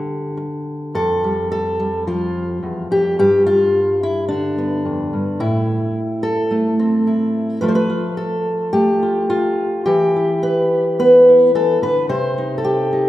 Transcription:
0, 0, Header, 1, 3, 480
1, 0, Start_track
1, 0, Tempo, 566038
1, 806, Time_signature, 4, 2, 24, 8
1, 2234, Tempo, 552486
1, 5594, Tempo, 558659
1, 11249, End_track
2, 0, Start_track
2, 0, Title_t, "Steel-string acoustic guitar"
2, 0, Program_c, 0, 25
2, 0, Note_on_c, 0, 50, 62
2, 0, Note_on_c, 0, 67, 80
2, 802, Note_on_c, 0, 41, 77
2, 804, Note_off_c, 0, 67, 0
2, 805, Note_off_c, 0, 50, 0
2, 807, Note_on_c, 0, 69, 97
2, 1051, Note_on_c, 0, 55, 45
2, 1275, Note_off_c, 0, 69, 0
2, 1285, Note_on_c, 0, 69, 99
2, 1519, Note_off_c, 0, 55, 0
2, 1523, Note_on_c, 0, 55, 48
2, 1756, Note_off_c, 0, 69, 0
2, 1757, Note_on_c, 0, 53, 65
2, 1760, Note_on_c, 0, 65, 78
2, 2224, Note_off_c, 0, 41, 0
2, 2227, Note_on_c, 0, 40, 57
2, 2470, Note_off_c, 0, 40, 0
2, 2473, Note_on_c, 0, 41, 53
2, 2476, Note_off_c, 0, 65, 0
2, 2479, Note_on_c, 0, 67, 98
2, 2688, Note_off_c, 0, 53, 0
2, 2711, Note_off_c, 0, 67, 0
2, 2716, Note_on_c, 0, 43, 78
2, 2717, Note_off_c, 0, 41, 0
2, 2721, Note_on_c, 0, 67, 102
2, 2952, Note_off_c, 0, 67, 0
2, 2956, Note_on_c, 0, 65, 91
2, 3437, Note_off_c, 0, 65, 0
2, 3449, Note_on_c, 0, 64, 86
2, 3664, Note_off_c, 0, 64, 0
2, 3668, Note_on_c, 0, 62, 88
2, 3684, Note_on_c, 0, 50, 64
2, 3918, Note_off_c, 0, 55, 0
2, 3927, Note_on_c, 0, 59, 51
2, 4161, Note_on_c, 0, 41, 59
2, 4392, Note_off_c, 0, 43, 0
2, 4398, Note_off_c, 0, 41, 0
2, 4403, Note_on_c, 0, 43, 51
2, 4611, Note_off_c, 0, 59, 0
2, 4630, Note_off_c, 0, 62, 0
2, 4636, Note_on_c, 0, 45, 85
2, 4638, Note_off_c, 0, 43, 0
2, 4638, Note_off_c, 0, 50, 0
2, 4640, Note_on_c, 0, 64, 82
2, 5357, Note_on_c, 0, 69, 99
2, 5601, Note_on_c, 0, 57, 70
2, 5834, Note_off_c, 0, 64, 0
2, 5845, Note_on_c, 0, 60, 49
2, 6083, Note_on_c, 0, 64, 47
2, 6527, Note_off_c, 0, 45, 0
2, 6528, Note_off_c, 0, 57, 0
2, 6530, Note_off_c, 0, 64, 0
2, 6532, Note_off_c, 0, 60, 0
2, 6542, Note_off_c, 0, 69, 0
2, 6545, Note_on_c, 0, 71, 95
2, 6553, Note_on_c, 0, 53, 79
2, 6561, Note_on_c, 0, 57, 50
2, 6565, Note_on_c, 0, 65, 55
2, 6571, Note_on_c, 0, 69, 53
2, 6607, Note_off_c, 0, 71, 0
2, 6610, Note_on_c, 0, 72, 87
2, 6664, Note_off_c, 0, 72, 0
2, 6667, Note_on_c, 0, 71, 99
2, 6782, Note_off_c, 0, 65, 0
2, 6792, Note_on_c, 0, 65, 46
2, 7019, Note_off_c, 0, 69, 0
2, 7025, Note_off_c, 0, 71, 0
2, 7029, Note_on_c, 0, 69, 85
2, 7504, Note_off_c, 0, 57, 0
2, 7507, Note_on_c, 0, 67, 96
2, 7514, Note_on_c, 0, 57, 67
2, 7752, Note_off_c, 0, 65, 0
2, 7763, Note_on_c, 0, 65, 47
2, 7986, Note_off_c, 0, 65, 0
2, 7996, Note_on_c, 0, 65, 89
2, 7999, Note_off_c, 0, 69, 0
2, 8458, Note_off_c, 0, 57, 0
2, 8459, Note_off_c, 0, 53, 0
2, 8466, Note_off_c, 0, 67, 0
2, 8476, Note_on_c, 0, 67, 90
2, 8486, Note_off_c, 0, 65, 0
2, 8488, Note_on_c, 0, 52, 78
2, 8738, Note_on_c, 0, 64, 41
2, 8969, Note_on_c, 0, 71, 87
2, 9446, Note_off_c, 0, 71, 0
2, 9451, Note_off_c, 0, 67, 0
2, 9453, Note_on_c, 0, 59, 64
2, 9456, Note_on_c, 0, 71, 104
2, 9695, Note_off_c, 0, 64, 0
2, 9705, Note_on_c, 0, 64, 47
2, 9920, Note_off_c, 0, 52, 0
2, 9927, Note_off_c, 0, 59, 0
2, 9931, Note_off_c, 0, 71, 0
2, 9931, Note_on_c, 0, 52, 61
2, 9935, Note_on_c, 0, 69, 101
2, 10161, Note_off_c, 0, 52, 0
2, 10164, Note_on_c, 0, 50, 54
2, 10169, Note_off_c, 0, 69, 0
2, 10172, Note_on_c, 0, 71, 96
2, 10385, Note_off_c, 0, 64, 0
2, 10397, Note_off_c, 0, 71, 0
2, 10397, Note_on_c, 0, 48, 84
2, 10400, Note_on_c, 0, 72, 109
2, 10406, Note_off_c, 0, 50, 0
2, 10645, Note_on_c, 0, 63, 48
2, 10811, Note_off_c, 0, 72, 0
2, 10815, Note_on_c, 0, 69, 75
2, 10872, Note_on_c, 0, 67, 93
2, 11104, Note_off_c, 0, 63, 0
2, 11114, Note_on_c, 0, 63, 49
2, 11249, Note_off_c, 0, 48, 0
2, 11249, Note_off_c, 0, 63, 0
2, 11249, Note_off_c, 0, 67, 0
2, 11249, Note_off_c, 0, 69, 0
2, 11249, End_track
3, 0, Start_track
3, 0, Title_t, "Muted steel-string acoustic guitar strokes"
3, 316, Note_on_c, 9, 29, 64
3, 401, Note_off_c, 9, 29, 0
3, 11249, End_track
0, 0, End_of_file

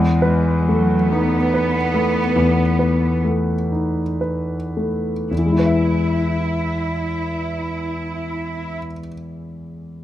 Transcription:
0, 0, Header, 1, 3, 480
1, 0, Start_track
1, 0, Key_signature, 4, "major"
1, 0, Tempo, 867052
1, 839, Tempo, 821918
1, 1319, Tempo, 896861
1, 1799, Tempo, 986842
1, 2279, Tempo, 1088929
1, 2759, Time_signature, 12, 3, 24, 8
1, 2759, Tempo, 933126
1, 3719, Tempo, 961538
1, 5145, End_track
2, 0, Start_track
2, 0, Title_t, "Grand piano"
2, 0, Program_c, 0, 0
2, 0, Note_on_c, 0, 40, 53
2, 13, Control_c, 0, 64, 127
2, 122, Note_on_c, 0, 71, 40
2, 381, Note_on_c, 0, 57, 34
2, 517, Note_off_c, 0, 71, 0
2, 620, Note_on_c, 0, 63, 36
2, 755, Note_off_c, 0, 57, 0
2, 854, Note_on_c, 0, 71, 40
2, 986, Note_off_c, 0, 63, 0
2, 1087, Note_on_c, 0, 57, 32
2, 1228, Note_off_c, 0, 71, 0
2, 1298, Note_off_c, 0, 40, 0
2, 1330, Note_on_c, 0, 40, 34
2, 1463, Note_off_c, 0, 57, 0
2, 1562, Note_on_c, 0, 71, 31
2, 1803, Note_on_c, 0, 57, 26
2, 1942, Note_off_c, 0, 71, 0
2, 2036, Note_on_c, 0, 63, 26
2, 2181, Note_off_c, 0, 57, 0
2, 2274, Note_on_c, 0, 71, 26
2, 2424, Note_off_c, 0, 63, 0
2, 2520, Note_on_c, 0, 57, 18
2, 2667, Note_off_c, 0, 71, 0
2, 2746, Note_off_c, 0, 40, 0
2, 2757, Note_off_c, 0, 57, 0
2, 2759, Note_on_c, 0, 40, 23
2, 2772, Control_c, 0, 64, 0
2, 2798, Note_on_c, 0, 52, 23
2, 2835, Note_on_c, 0, 56, 24
2, 2869, Note_on_c, 0, 64, 23
2, 2881, Control_c, 0, 64, 127
2, 2904, Note_on_c, 0, 71, 26
2, 2939, Note_on_c, 0, 76, 25
2, 4519, Note_off_c, 0, 40, 0
2, 4557, Note_off_c, 0, 52, 0
2, 4593, Note_off_c, 0, 56, 0
2, 4625, Note_off_c, 0, 64, 0
2, 4659, Note_off_c, 0, 71, 0
2, 4694, Note_off_c, 0, 76, 0
2, 5145, End_track
3, 0, Start_track
3, 0, Title_t, "Cello section"
3, 0, Program_c, 1, 48
3, 0, Note_on_c, 1, 56, 54
3, 359, Note_off_c, 1, 56, 0
3, 366, Note_on_c, 1, 54, 54
3, 610, Note_off_c, 1, 54, 0
3, 612, Note_on_c, 1, 59, 63
3, 1800, Note_off_c, 1, 59, 0
3, 2756, Note_on_c, 1, 64, 32
3, 4515, Note_off_c, 1, 64, 0
3, 5145, End_track
0, 0, End_of_file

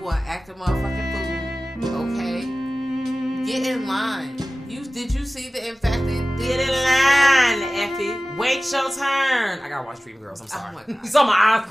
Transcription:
0, 0, Header, 1, 5, 480
1, 0, Start_track
1, 0, Key_signature, -4, "minor"
1, 0, Tempo, 1136364
1, 283, Time_signature, 4, 2, 24, 8
1, 771, Tempo, 1229508
1, 1251, Tempo, 1330377
1, 1731, Tempo, 1452785
1, 2211, Tempo, 1522843
1, 3946, End_track
2, 0, Start_track
2, 0, Title_t, "Cello"
2, 0, Program_c, 0, 42
2, 0, Note_on_c, 0, 65, 105
2, 56, Note_off_c, 0, 65, 0
2, 288, Note_on_c, 0, 64, 104
2, 752, Note_off_c, 0, 64, 0
2, 755, Note_on_c, 0, 58, 85
2, 996, Note_on_c, 0, 60, 84
2, 1002, Note_off_c, 0, 58, 0
2, 1960, Note_off_c, 0, 60, 0
2, 2214, Note_on_c, 0, 65, 100
2, 3497, Note_off_c, 0, 65, 0
2, 3946, End_track
3, 0, Start_track
3, 0, Title_t, "Upright piano"
3, 0, Program_c, 1, 0
3, 0, Control_c, 1, 64, 127
3, 0, Note_on_c, 1, 34, 60
3, 0, Note_on_c, 1, 46, 64
3, 264, Note_off_c, 1, 34, 0
3, 265, Note_off_c, 1, 46, 0
3, 285, Note_on_c, 1, 36, 60
3, 286, Note_on_c, 1, 48, 66
3, 286, Note_on_c, 1, 55, 70
3, 288, Note_on_c, 1, 64, 67
3, 289, Control_c, 1, 64, 0
3, 289, Note_on_c, 1, 72, 79
3, 362, Control_c, 1, 64, 127
3, 653, Note_off_c, 1, 55, 0
3, 655, Note_off_c, 1, 64, 0
3, 655, Note_off_c, 1, 72, 0
3, 770, Note_on_c, 1, 55, 66
3, 771, Note_on_c, 1, 64, 63
3, 773, Note_on_c, 1, 72, 70
3, 1497, Note_off_c, 1, 55, 0
3, 1497, Note_off_c, 1, 64, 0
3, 1498, Note_off_c, 1, 72, 0
3, 2198, Note_off_c, 1, 36, 0
3, 2198, Note_off_c, 1, 48, 0
3, 2209, Note_on_c, 1, 56, 69
3, 2215, Control_c, 1, 64, 0
3, 2218, Note_on_c, 1, 41, 73
3, 2218, Note_on_c, 1, 65, 71
3, 2221, Note_on_c, 1, 72, 82
3, 2272, Control_c, 1, 64, 127
3, 3493, Note_off_c, 1, 56, 0
3, 3501, Note_off_c, 1, 65, 0
3, 3502, Note_off_c, 1, 41, 0
3, 3505, Note_off_c, 1, 72, 0
3, 3946, End_track
4, 0, Start_track
4, 0, Title_t, "Fingered electric bass"
4, 0, Program_c, 2, 33
4, 285, Note_on_c, 2, 36, 69
4, 2198, Note_off_c, 2, 36, 0
4, 2211, Note_on_c, 2, 29, 76
4, 3494, Note_off_c, 2, 29, 0
4, 3946, End_track
5, 0, Start_track
5, 0, Title_t, "Drums"
5, 46, Note_on_c, 9, 42, 44
5, 49, Note_on_c, 9, 36, 66
5, 89, Note_off_c, 9, 42, 0
5, 91, Note_off_c, 9, 36, 0
5, 280, Note_on_c, 9, 42, 65
5, 283, Note_on_c, 9, 36, 94
5, 322, Note_off_c, 9, 42, 0
5, 325, Note_off_c, 9, 36, 0
5, 522, Note_on_c, 9, 42, 49
5, 564, Note_off_c, 9, 42, 0
5, 768, Note_on_c, 9, 42, 74
5, 775, Note_on_c, 9, 38, 91
5, 807, Note_off_c, 9, 42, 0
5, 814, Note_off_c, 9, 38, 0
5, 1002, Note_on_c, 9, 42, 52
5, 1041, Note_off_c, 9, 42, 0
5, 1250, Note_on_c, 9, 42, 71
5, 1286, Note_off_c, 9, 42, 0
5, 1486, Note_on_c, 9, 42, 50
5, 1522, Note_off_c, 9, 42, 0
5, 1728, Note_on_c, 9, 42, 71
5, 1734, Note_on_c, 9, 38, 85
5, 1762, Note_off_c, 9, 42, 0
5, 1768, Note_off_c, 9, 38, 0
5, 1965, Note_on_c, 9, 42, 50
5, 1966, Note_on_c, 9, 36, 63
5, 1998, Note_off_c, 9, 42, 0
5, 1999, Note_off_c, 9, 36, 0
5, 2211, Note_on_c, 9, 49, 64
5, 2212, Note_on_c, 9, 36, 84
5, 2242, Note_off_c, 9, 49, 0
5, 2243, Note_off_c, 9, 36, 0
5, 3946, End_track
0, 0, End_of_file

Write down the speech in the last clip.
want to act a motherfucking fool, okay? Get in line. You did you see the infected? Did Get in line, Effie. Wait your turn. I gotta watch Dream Girls. I'm oh sorry. Oh my God. you saw my eyes